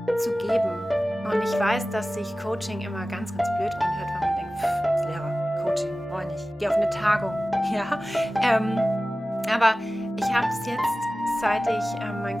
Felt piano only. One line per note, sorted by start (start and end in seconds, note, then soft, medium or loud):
0.08 0.51 A#4 medium
0.49 0.92 E5 loud
0.90 1.34 D5 loud
1.32 1.54 A4 medium
1.52 2.53 D5 medium
3.39 3.82 F5 loud
3.81 4.24 A5 loud
4.22 4.65 G5 loud
4.63 4.85 F5 loud
4.84 5.70 E5 loud
5.67 6.25 D5 medium
6.70 7.56 E5 loud
7.53 7.92 G5 loud
8.15 8.20 E5 medium
8.36 8.79 G5 loud
8.77 9.56 E5 medium
10.22 10.42 G5 loud
10.42 10.80 A5 loud
10.78 10.84 C6 medium
10.84 11.48 A#5 loud
11.46 11.68 G5 medium
11.67 12.40 F5 medium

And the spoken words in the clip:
zu geben. Und ich weiß, dass sich Coaching immer ganz, ganz blöd anhört, weil man denkt, pff, Lehrer, Coaching, ich nicht, geh auf eine Tagung. Ja, ähm, aber ich habe es jetzt seit ich äh, mein